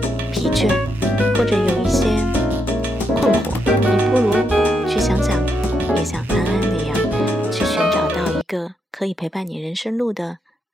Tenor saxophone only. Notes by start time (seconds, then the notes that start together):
3.68 D#3
3.84 D#3
4.33 D#3
4.51 D#3
4.83 D#3
5.00 B2
5.17 B2
5.49 D3
6.29 E3
6.46 E3
6.95 E3
7.10 E3
7.44 F#3
7.60 A3
7.76 A3
8.10 A3